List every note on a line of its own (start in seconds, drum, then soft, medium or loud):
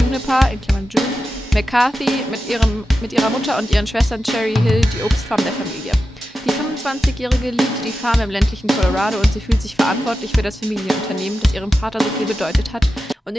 0.00 kick medium
0.14 open hi-hat medium
0.14 tambourine medium
0.28 snare soft
0.41 kick loud
0.41 closed hi-hat loud
0.41 tambourine soft
0.69 kick medium
0.69 closed hi-hat medium
0.69 tambourine soft
0.96 snare loud
0.96 closed hi-hat medium
0.96 tambourine medium
1.11 snare soft
1.24 open hi-hat medium
1.24 tambourine soft
1.52 kick medium
1.52 closed hi-hat medium
1.52 tambourine soft
1.80 closed hi-hat medium
1.80 tambourine soft
1.94 snare soft
2.07 snare medium
2.07 closed hi-hat medium
2.07 tambourine medium
2.35 open hi-hat medium
2.35 tambourine medium
2.49 snare soft
2.62 kick loud
2.62 closed hi-hat loud
2.62 tambourine soft
2.90 kick medium
2.90 snare soft
2.90 closed hi-hat medium
2.90 tambourine soft
3.18 snare loud
3.18 closed hi-hat medium
3.18 tambourine medium
3.32 snare soft
3.44 open hi-hat medium
3.44 tambourine soft
3.73 kick medium
3.73 closed hi-hat medium
3.73 tambourine soft
4.00 kick medium
4.00 closed hi-hat medium
4.00 tambourine soft
4.27 snare medium
4.27 tambourine medium
4.55 mid tom medium
4.55 tambourine medium
4.69 floor tom medium
4.83 kick loud
4.83 crash medium
4.83 tambourine soft
5.11 kick medium
5.11 snare soft
5.11 closed hi-hat medium
5.11 tambourine soft
5.38 snare loud
5.38 closed hi-hat medium
5.38 tambourine medium
5.52 snare soft
5.65 open hi-hat medium
5.65 tambourine soft
5.93 kick medium
5.93 closed hi-hat medium
5.93 tambourine soft
6.21 closed hi-hat medium
6.21 tambourine soft
6.35 snare soft
6.48 snare medium
6.48 closed hi-hat medium
6.48 tambourine medium
6.77 open hi-hat medium
6.77 tambourine medium
7.04 kick loud
7.04 closed hi-hat loud
7.04 tambourine soft
7.32 kick medium
7.32 snare soft
7.32 closed hi-hat medium
7.59 snare loud
7.59 closed hi-hat medium
7.59 tambourine medium
7.86 open hi-hat medium
7.86 tambourine soft
8.14 kick medium
8.14 closed hi-hat medium
8.14 tambourine soft
8.42 kick medium
8.42 closed hi-hat medium
8.42 tambourine soft
8.69 snare loud
8.69 closed hi-hat medium
8.69 tambourine medium
8.83 kick medium
8.97 open hi-hat medium
8.97 tambourine medium
9.11 snare soft
9.24 kick loud
9.24 closed hi-hat loud
9.24 tambourine soft
9.51 kick medium
9.51 closed hi-hat medium
9.79 snare loud
9.79 closed hi-hat medium
9.79 tambourine medium
10.06 open hi-hat medium
10.06 tambourine soft
10.34 kick medium
10.34 closed hi-hat medium
10.62 closed hi-hat medium
10.62 tambourine medium
10.76 snare soft
10.89 snare loud
10.89 closed hi-hat medium
10.89 tambourine medium
11.18 open hi-hat medium
11.18 tambourine medium
11.44 kick loud
11.44 closed hi-hat loud
11.44 tambourine soft
11.72 kick medium
11.72 closed hi-hat medium
11.99 snare loud
11.99 closed hi-hat medium
11.99 tambourine medium
12.14 snare soft
12.27 open hi-hat medium
12.27 tambourine soft
12.55 kick medium
12.55 closed hi-hat medium
12.82 kick medium
12.82 closed hi-hat medium
12.82 tambourine soft
12.96 snare soft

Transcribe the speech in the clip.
Juniper, in Klammern June, McCarthy mit, ihrem, mit ihrer Mutter und ihren Schwestern Cherry Hill die Obstfarm der Familie. Die 25-Jährige liebte die Farm im ländlichen Colorado und sie fühlt sich verantwortlich für das Familienunternehmen, das ihrem Vater so viel bedeutet hat und